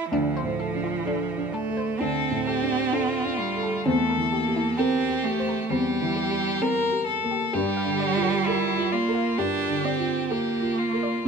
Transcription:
Already playing: felt piano E3, cello E4
0.11 felt piano D2, cello F3, synth pluck D4
0.37 synth pluck C5
0.43 felt piano A2
0.60 synth pluck A4
0.74 felt piano D4
0.84 synth pluck F4
1.05 synth pluck D4, felt piano A4
1.37 felt piano D4
1.53 cello A3, synth pluck A4
1.69 felt piano A4
1.77 synth pluck C5
1.99 felt piano D2, cello C4, synth pluck D4, violin A4
2.31 felt piano A2
2.47 violin G4, synth pluck A4
2.62 felt piano D4
2.93 synth pluck D4, violin F4, felt piano A4
3.24 felt piano D4
3.39 cello G3
3.55 felt piano A4
3.63 synth pluck A4
3.85 felt piano E2, cello A3, synth pluck C4, violin A4
4.10 synth pluck A#4
4.17 felt piano E3
4.32 cello A#3, synth pluck G4
4.48 felt piano G4
4.56 synth pluck E4
4.77 cello C4, synth pluck C4, violin G4, felt piano A#4
5.08 felt piano G4
5.24 cello A3, synth pluck G4
5.39 felt piano C5
5.49 synth pluck A#4
5.69 felt piano E2, cello G3, synth pluck C4, violin G4
6.01 felt piano E3
6.16 synth pluck G4
6.31 felt piano G4
6.62 synth pluck C4, felt piano A#4, violin A#4
6.92 felt piano G4
7.06 violin A4
7.23 felt piano A#3
7.31 synth pluck G4
7.53 felt piano G2, cello G3, synth pluck G4, violin G4
7.77 synth pluck F5
7.85 felt piano D3
8.00 synth pluck D5
8.17 felt piano F4
8.23 synth pluck A#4
8.46 violin E4, synth pluck G4, felt piano A#4
8.78 felt piano F4
8.92 cello A#3, violin F4, synth pluck D5
9.09 felt piano A#4
9.15 synth pluck F5
9.38 felt piano G2, cello D4, violin G4, synth pluck G4
9.69 felt piano D3
9.84 cello C4, synth pluck D5
9.99 felt piano F4
10.29 cello A#3, violin G4, synth pluck G4, felt piano A#4
10.62 felt piano F4
10.78 violin F4
10.93 felt piano A#4
11.03 synth pluck D5

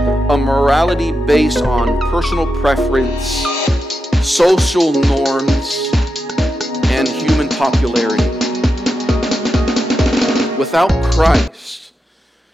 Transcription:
Already playing: fm bass G#1, ambient pad B3 G#4 C#5 G#5 A#5
0.07 synth stab B3 F#4 G#4 A#4 D#5
0.24 ambient pad F#4
0.45 ambient pad D#5
0.88 synth pluck C#5
1.33 synth stab B3 F#4 G#4 A#4 D#5
1.56 synth stab B3 F#4 G#4 A#4 D#5, synth pluck B4
1.64 fm bass D#1, ambient pad C#4, synth pluck B4
1.78 synth pluck A#5
1.87 synth stab C#4 F4 F#4 A#4 D#5, synth pluck A#5
2.01 synth pluck D#6
2.14 ambient pad A#5
2.24 synth pluck C#6
2.32 synth pluck C#6
2.77 synth stab C#4 F4 F#4 A#4 D#5, reverse cymbal
3.45 synth pluck D#6
3.67 synth stab C#4 F4 G#4 A#4 C#5, ambient pad G#4 A#5, kick, snare, tambourine, riser
3.81 closed hi-hat, tambourine
3.90 open hi-hat, tambourine
4.04 closed hi-hat, tambourine
4.13 ambient pad G#4, kick, snare, tambourine
4.27 closed hi-hat, tambourine
4.35 open hi-hat, tambourine
4.49 cross-stick, closed hi-hat, tambourine
4.58 kick, cross-stick, snare, tambourine
4.72 tambourine
4.80 open hi-hat, tambourine
4.94 synth stab C#4 F4 G#4 A#4 C#5, closed hi-hat, tambourine
5.03 kick, snare, tambourine
5.17 synth stab C#4 F4 G#4 A#4 C#5, closed hi-hat, tambourine
5.26 cross-stick, open hi-hat, tambourine
5.39 closed hi-hat, tambourine
5.48 ambient pad B3, synth stab C#4 E4 G#4 B4 D#5, kick, snare, tambourine
5.62 closed hi-hat, tambourine
5.71 open hi-hat, tambourine
5.85 open hi-hat, tambourine
5.93 kick, snare, tambourine
5.98 ambient pad C#5
6.07 closed hi-hat, tambourine
6.16 open hi-hat, tambourine
6.21 ambient pad G#5
6.30 cross-stick, closed hi-hat, tambourine
6.38 synth stab C#4 E4 G#4 B4 D#5, kick, snare, tambourine
6.52 tambourine
6.61 cross-stick, open hi-hat, tambourine
6.75 closed hi-hat, tambourine
6.83 kick, snare, tambourine
6.97 synth stab C#4 E4 G#4 B4 D#5, cross-stick, closed hi-hat, tambourine
7.06 open hi-hat, tambourine
7.20 closed hi-hat, tambourine
7.28 synth stab B3 F#4 G#4 A#4 D#5, kick, snare, tambourine
7.35 ambient pad F#4
7.42 closed hi-hat, tambourine
7.51 snare, open hi-hat, tambourine
7.65 ambient pad D#5, closed hi-hat, tambourine
7.73 kick, snare, tambourine
7.87 closed hi-hat, tambourine
7.96 snare, open hi-hat, tambourine
8.10 closed hi-hat, tambourine
8.18 synth stab B3 F#4 G#4 A#4 D#5, kick, snare, tambourine
8.32 tambourine
8.41 snare, open hi-hat, tambourine
8.55 closed hi-hat, tambourine
8.64 kick, snare, tambourine
8.78 closed hi-hat, tambourine
8.86 ambient pad C#4, snare, open hi-hat, tambourine
9.00 closed hi-hat, tambourine
9.09 synth stab A#3 F#4 G#4 A#4 D#5, kick, snare, tambourine
9.23 snare, closed hi-hat, tambourine
9.31 snare, open hi-hat, tambourine
9.45 snare, open hi-hat, tambourine
9.54 synth stab A#3 F#4 G#4 A#4 D#5, kick, snare, tambourine
9.68 snare, closed hi-hat, tambourine
9.76 snare, open hi-hat, tambourine
9.90 snare, closed hi-hat, tambourine
9.99 synth stab A#3 F#4 G#4 A#4 D#5, kick, snare, tambourine
10.06 snare
10.13 snare, tambourine
10.17 snare
10.21 synth stab A#3 F#4 G#4 A#4 D#5, snare, open hi-hat, tambourine
10.29 snare
10.36 snare, closed hi-hat, tambourine
10.40 snare
10.89 fm bass A#1, synth stab C#4 F4 G#4 A#4 C#5, ambient pad C#5 C#6, kick, tambourine
11.03 closed hi-hat, tambourine
11.12 open hi-hat, tambourine
11.26 fm bass A#1, closed hi-hat, tambourine
11.34 kick, snare, tambourine

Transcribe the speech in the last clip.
a morality based on personal preference social norms, and human popularity. Without Christ,